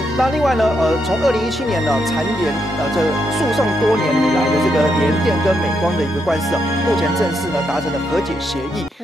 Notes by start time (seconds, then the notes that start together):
Already playing: D#2 D#3 A#3 D#4 F#4 A#4 A#5
0.07 C3 F#4 G#4 C5 C6 C#6
0.46 A#2 F#4 A#4 F#5 A#5 C#6
0.86 F#4 G#4 C#6
1.26 F#4 A#4 C#6
1.66 G#1 G#2 A#3 C4 D#4 G#4 F5 A#5 C6 A#6
2.06 C5
2.44 G#3 A#4 G#5 G#6
2.82 G#3 C5 G#5 G#6
3.58 C5
3.95 F2 D#3 C4 D#4 D#5 C6 C7
4.35 C5
4.72 A#3 A#4 A#5 A#6
5.10 G#3 C5 F5 G#5 G#6
5.50 A#4 G#5
5.89 C5 D#5
6.26 F2 G#3 A#3 C#4 A#4 F5 G#5 A#5 G#6
6.67 C#5
7.07 F#3 C5 F#5 F#6
7.47 C#2 F3 A#3 C#4 A#4 C#5 F5 A#5 F6
7.68 F#3 F#5 F#6
7.88 F3 C5 F5 F6
8.08 D#3 G#3 D#5 D#6
8.28 C#3 C#5 C#6
8.69 D#2 D#3 F#3 C#4 F#4 D#5 F#5 D#6
8.79 D#3